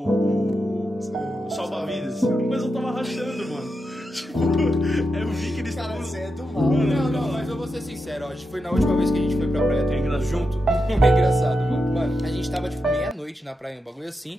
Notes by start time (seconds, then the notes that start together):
0.04 G2 G3 A3 E4
0.09 B4
1.15 F#5
1.51 E5
1.88 D5
2.22 B2 F#3 A3 D#4 B4
4.34 E2 E3
4.39 G3 D4
4.45 F#4
6.56 D2 D3 E3 C4
6.60 F#4
8.72 F#3 A3
8.78 G1 B3
8.82 D4
9.58 F#4 B4 D5
10.67 E5
10.97 B1
11.02 A4 B4 F#5
11.70 B3 D4 E4
12.84 D5